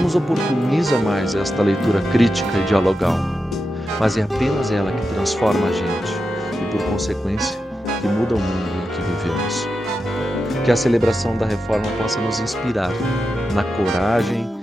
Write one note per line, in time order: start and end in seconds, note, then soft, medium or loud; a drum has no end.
0.03 0.83 B2 medium
0.03 0.37 D#3 medium
0.03 0.37 F#3 medium
0.03 0.38 G#3 medium
0.03 0.37 B3 medium
0.03 0.38 F#4 medium
0.03 kick soft
0.03 open hi-hat soft
0.35 0.86 B2 medium
0.35 0.88 E3 medium
0.35 0.86 G#3 medium
0.35 0.88 B3 medium
0.35 0.86 D#4 medium
0.35 0.88 D#4 medium
0.35 0.48 E4 medium
0.35 0.88 G#4 medium
0.35 0.48 B4 medium
0.35 0.48 D#5 medium
0.35 0.48 G#5 loud
0.35 snare medium
0.35 ride medium
0.85 1.32 E3 medium
0.85 1.32 G3 medium
0.85 1.37 G3 medium
0.85 1.36 A#3 medium
0.85 1.37 C4 medium
0.85 0.97 E4 medium
0.85 1.34 E4 medium
0.85 0.97 A#4 medium
0.85 1.37 A#4 medium
0.85 0.96 C5 medium
0.85 0.97 A#5 loud
0.85 muted upright bass stroke soft
0.85 open hi-hat soft
1.01 1.49 C2 medium
1.01 1.80 G3 medium
1.01 1.80 A#3 medium
1.01 1.80 C4 soft
1.01 1.80 E4 medium
1.01 kick soft
1.01 open hi-hat medium
1.33 2.00 E3 medium
1.33 1.99 G3 medium
1.33 2.01 A#3 medium
1.33 2.00 C4 medium
1.33 2.02 E4 medium
1.33 2.02 G4 medium
1.33 2.02 C5 loud
1.51 1.99 G2 medium
1.51 closed hi-hat medium
1.85 open hi-hat soft
2.00 2.49 G1 medium
2.00 2.48 E3 medium
2.00 2.48 G3 loud
2.00 2.49 A#3 medium
2.00 2.48 C4 medium
2.00 2.49 E4 medium
2.00 2.50 G4 medium
2.00 2.49 C5 loud
2.00 kick soft
2.00 open hi-hat soft
2.36 2.99 E4 medium
2.36 2.99 A#4 medium
2.36 2.99 C5 medium
2.36 2.99 G5 loud
2.50 2.98 E1 medium
2.50 2.91 G3 medium
2.50 2.91 A#3 medium
2.50 2.90 E4 medium
2.50 cross-stick medium
2.50 closed hi-hat medium
2.54 2.93 C4 medium
2.54 2.93 G4 medium
2.54 2.93 A#4 medium
2.54 2.93 E5 loud
2.85 open hi-hat soft
3.01 3.48 F1 medium
3.01 kick soft
3.01 open hi-hat soft
3.51 3.99 D#2 medium
3.51 3.82 F3 medium
3.51 3.83 A#3 medium
3.51 3.83 D#4 medium
3.51 3.83 G4 medium
3.51 closed hi-hat medium
3.86 3.96 C3 medium
3.86 3.95 D#3 medium
3.86 3.96 G#3 medium
3.86 3.97 F4 medium
3.86 3.97 G#4 medium
3.86 3.97 D#5 medium
3.86 3.97 G5 loud
3.86 open hi-hat soft
3.91 3.97 D#3 medium
3.91 3.97 G3 medium
3.91 3.97 C4 medium
3.91 3.97 G#4 medium
4.02 4.82 G#1 loud
4.02 4.19 C3 medium
4.02 4.19 D#3 medium
4.02 4.20 D#3 medium
4.02 4.20 G3 medium
4.02 4.18 G#3 medium
4.02 4.19 C4 medium
4.02 4.19 G4 medium
4.02 kick soft
4.02 open hi-hat medium
4.35 4.84 C3 medium
4.35 4.83 D#3 medium
4.35 4.84 D#3 medium
4.35 4.84 G#3 medium
4.35 4.84 C4 medium
4.35 4.83 G4 medium
4.35 4.83 G#4 medium
4.35 kick loud
4.35 crash medium
4.51 5.01 F3 medium
4.51 5.02 A#3 medium
4.51 5.02 D#4 medium
4.51 5.02 G4 medium
4.86 5.01 A#2 medium
4.86 5.36 C#3 medium
4.86 5.36 F#3 medium
4.86 5.37 A3 medium
4.86 5.36 C#4 medium
4.86 5.36 D#4 medium
4.86 5.36 A4 medium
5.02 5.98 D#2 medium
5.02 kick soft
5.02 open hi-hat medium
5.36 5.98 C#3 medium
5.36 5.98 F#3 medium
5.36 5.98 A3 medium
5.36 5.98 B3 medium
5.36 5.98 D#4 medium
5.36 5.98 F#4 medium
5.36 5.98 B4 loud
5.51 6.01 C#4 medium
5.51 6.01 F#4 medium
5.51 6.01 G#4 medium
5.51 6.02 B4 medium
5.51 closed hi-hat medium
5.86 5.96 F#4 medium
5.86 5.97 C5 medium
5.86 5.96 D#5 medium
5.86 5.97 G#5 loud
5.86 open hi-hat soft
6.02 6.64 G#1 medium
6.02 6.52 D#3 medium
6.02 6.50 F#3 medium
6.02 6.52 G#3 medium
6.02 6.50 C4 medium
6.02 6.52 D#4 medium
6.02 6.51 F#4 medium
6.02 6.52 C5 loud
6.02 kick soft
6.02 open hi-hat soft
6.51 6.93 F#3 medium
6.51 6.94 C4 medium
6.51 6.94 D#4 medium
6.51 6.94 F#4 medium
6.51 6.94 G#4 medium
6.51 6.94 D#5 medium
6.51 cross-stick medium
6.51 closed hi-hat medium
6.68 6.84 C2 medium
6.85 7.00 D2 medium
6.85 7.00 G#3 medium
6.85 7.00 C#4 medium
6.85 7.00 F#4 soft
6.85 7.01 B4 medium
6.85 open hi-hat soft
7.02 7.48 C#2 medium
7.02 kick soft
7.02 open hi-hat medium
7.36 7.46 E4 medium
7.36 7.46 B4 medium
7.36 7.47 C#5 medium
7.36 7.46 G#5 loud
7.50 7.97 C2 medium
7.50 closed hi-hat medium
7.84 7.94 E3 medium
7.84 7.99 G#3 medium
7.84 7.94 G#3 medium
7.84 7.99 C#4 medium
7.84 7.96 E4 loud
7.84 7.99 F#4 medium
7.84 7.96 B4 medium
7.84 8.00 B4 medium
7.84 7.96 C#5 medium
7.84 7.96 G#5 loud
7.84 open hi-hat soft
7.88 7.94 B2 medium
7.88 7.95 E3 medium
7.88 7.95 B3 medium
7.88 7.95 C#4 medium
7.88 7.95 G#4 medium
8.00 8.97 E2 loud
8.00 8.34 F#3 medium
8.00 8.34 F#4 medium
8.00 kick soft
8.00 open hi-hat medium
8.05 8.35 D#3 medium
8.05 8.35 G#3 medium
8.05 8.35 B3 medium
8.35 8.83 B2 medium
8.35 8.83 E3 medium
8.35 8.83 G#3 medium
8.35 8.83 B3 medium
8.35 8.83 C#4 medium
8.35 8.83 G#4 medium
8.35 kick loud
8.35 crash medium
8.85 9.32 D#3 medium
8.85 9.32 F#3 medium
8.85 9.33 G#3 medium
8.85 9.32 A#3 medium
8.85 9.33 D#4 medium
8.85 9.33 F#4 medium
8.85 9.33 A#4 medium
9.01 9.97 G#1 loud
9.01 kick soft
9.01 open hi-hat medium
9.33 9.98 F#3 medium
9.33 9.48 G#3 medium
9.33 9.49 C#4 medium
9.33 9.49 F#4 medium
9.33 9.45 F#4 medium
9.33 9.49 B4 medium
9.33 9.46 B4 medium
9.33 9.46 D#5 medium
9.33 9.46 G#5 medium
9.38 9.98 D#3 medium
9.38 9.98 G#3 medium
9.38 9.98 B3 medium
9.38 9.99 D#4 medium
9.38 9.99 F#4 medium
9.38 9.99 B4 loud
9.51 closed hi-hat medium
9.84 9.95 F4 loud
9.84 9.95 B4 medium
9.84 9.95 E5 medium
9.84 9.95 A5 loud
9.84 open hi-hat soft
9.99 10.96 G1 medium
9.99 10.48 D3 medium
9.99 10.48 F3 medium
9.99 10.48 B3 loud
9.99 kick soft
9.99 open hi-hat medium
10.04 10.49 A3 medium
10.04 10.49 D4 medium
10.04 10.49 F4 medium
10.04 10.49 B4 loud
10.34 10.49 A3 medium
10.34 10.49 D4 medium
10.34 10.49 G4 medium
10.34 10.50 D5 medium
10.50 10.93 F3 medium
10.50 10.93 B3 medium
10.50 10.94 B3 medium
10.50 10.93 D4 medium
10.50 10.94 F4 medium
10.50 10.94 A4 medium
10.50 10.94 D5 loud
10.50 cross-stick medium
10.50 closed hi-hat medium
10.84 open hi-hat soft
11.00 11.96 F#1 medium
11.00 12.40 A#4 medium
11.00 12.40 C#5 medium
11.00 12.41 F5 medium
11.00 12.40 A#5 medium
11.00 kick soft
11.00 open hi-hat medium
11.50 closed hi-hat medium
11.84 12.32 C#3 medium
11.84 12.33 F#3 medium
11.84 12.32 A#3 medium
11.84 12.32 C#4 medium
11.84 12.31 F4 medium
11.84 12.33 F4 medium
11.84 12.32 A#4 loud
11.84 snare medium
11.84 ride medium
12.00 12.80 C#2 medium
12.35 12.50 A#2 medium
12.35 12.51 C#3 medium
12.35 12.52 C#3 medium
12.35 12.52 F3 medium
12.35 12.50 F#3 medium
12.35 12.52 A#3 medium
12.35 12.52 F#4 medium
12.50 12.66 G#3 medium
12.50 cross-stick medium
12.50 closed hi-hat medium
12.54 12.69 F3 medium
12.54 12.69 A#3 medium
12.54 12.69 C#4 medium
12.54 12.69 G#4 medium
12.83 12.99 A1 medium
12.83 12.99 C#3 medium
12.83 12.99 F3 medium
12.83 12.99 A#3 medium
12.83 open hi-hat soft
12.88 13.01 F#3 medium
12.88 13.01 C#4 medium
12.88 13.01 F4 medium
12.88 13.01 A#4 medium
12.99 13.46 A#1 loud
12.99 13.77 F3 medium
12.99 13.33 G#3 loud
12.99 13.77 A#3 medium
12.99 13.32 C4 medium
12.99 13.33 C#4 medium
12.99 13.78 D#4 medium
12.99 13.33 F4 loud
12.99 13.78 G#4 medium
12.99 13.33 C5 loud
12.99 kick soft
12.99 open hi-hat medium
13.34 13.48 C#3 medium
13.34 13.48 F3 medium
13.34 13.50 G#3 medium
13.34 13.49 A#3 medium
13.34 13.50 C#4 medium
13.34 13.50 F4 medium
13.34 13.50 A#4 loud
13.49 13.96 E2 medium
13.49 13.83 C#3 medium
13.49 13.84 F3 medium
13.49 13.85 F3 medium
13.49 13.84 G#3 medium
13.49 13.84 A#3 medium
13.49 13.84 C#4 medium
13.49 13.85 G#4 loud
13.49 closed hi-hat medium
13.84 14.30 A#2 medium
13.84 14.30 C#3 medium
13.84 14.30 D#3 medium
13.84 14.30 G3 medium
13.84 14.30 A#3 medium
13.84 14.30 C#4 medium
13.84 13.95 D#4 loud
13.84 14.30 G4 medium
13.84 13.95 A#4 medium
13.84 13.95 C#5 medium
13.84 13.95 G5 loud
13.99 14.30 D#2 medium
13.99 kick soft
13.99 open hi-hat medium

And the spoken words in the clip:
nos oportuniza mais esta leitura crítica e dialogal, mas é apenas ela que transforma a gente e, por consequência, que muda o mundo em que vivemos. Que a celebração da reforma possa nos inspirar na coragem